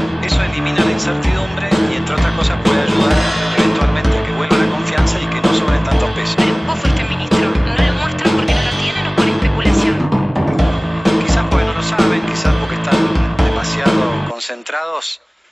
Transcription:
0.09 E1
0.31 E1, kick, crash
0.56 D2
0.78 E1, snare, crash
1.02 D2
1.24 E1, kick, crash
1.48 E1
1.71 E1, snare, crash
1.96 E1
2.18 A1, kick, crash
2.41 E1, kick
2.65 E1, snare, crash
2.87 G#1, snare
2.99 snare
3.10 A1, kick, crash
3.34 A1
3.58 A1, snare, crash
3.81 A1, kick
4.04 A2, kick, crash
4.27 A1
4.51 A1, snare, crash
4.74 A1
4.97 A1, kick, crash
5.21 A1
5.44 A1, snare, crash
5.68 A1, kick
5.91 A2, kick, crash
6.15 A1
6.37 A1, snare, crash
6.61 E1
6.85 F1, kick, crash
7.08 F1
7.31 F1, snare, crash
7.55 F1, kick
7.78 F2, kick, crash
8.01 F1
8.25 F#1, snare, crash
8.48 G1, kick, crash
8.71 G1, crash
8.96 G1
9.18 G1, snare, crash
9.42 G1, kick
9.65 G2, kick, snare
9.77 snare
9.90 G1
10.00 high tom
10.12 G1, mid tom
10.35 G1, floor tom
10.47 floor tom
10.59 A1, kick, crash
10.82 A1
11.05 A1, snare, crash
11.29 A1, kick
11.51 A2, kick, crash
11.76 A1
11.98 A1, snare, crash
12.23 A1
12.45 A1, kick, crash
12.70 A1
12.91 A1, snare, crash
13.15 A1, kick
13.39 A2, kick, crash
13.62 A1
13.86 A1, snare, crash
14.09 G1

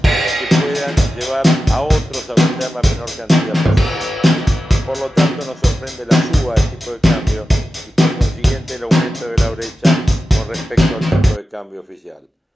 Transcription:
0.04 kick, crash
0.28 closed hi-hat
0.51 snare, closed hi-hat
0.75 closed hi-hat
0.87 snare
0.97 kick, closed hi-hat
1.21 closed hi-hat
1.44 snare, closed hi-hat
1.67 kick, closed hi-hat
1.90 kick, closed hi-hat
2.13 closed hi-hat
2.37 snare, closed hi-hat
2.61 closed hi-hat
2.83 kick, closed hi-hat
3.07 closed hi-hat
3.30 snare, closed hi-hat
3.54 snare
3.66 floor tom
3.77 kick, crash
4.01 closed hi-hat
4.24 snare, closed hi-hat
4.36 snare
4.47 kick, closed hi-hat
4.71 kick, closed hi-hat
4.95 closed hi-hat
5.17 snare, closed hi-hat
5.41 closed hi-hat
5.64 kick, closed hi-hat
5.87 closed hi-hat
6.11 snare, closed hi-hat
6.33 kick, closed hi-hat
6.56 kick, closed hi-hat
6.81 closed hi-hat
7.04 kick, snare, closed hi-hat
7.27 kick, closed hi-hat
7.50 kick, closed hi-hat
7.74 closed hi-hat
7.98 snare, closed hi-hat
8.21 kick, closed hi-hat
8.44 kick, closed hi-hat
8.68 closed hi-hat
8.91 snare, closed hi-hat
9.15 closed hi-hat
9.38 kick, closed hi-hat
9.62 closed hi-hat
9.85 snare, closed hi-hat
10.08 kick, closed hi-hat
10.31 kick, closed hi-hat
10.54 snare, closed hi-hat
10.77 kick, snare, closed hi-hat
11.01 snare
11.12 floor tom
11.24 kick, closed hi-hat

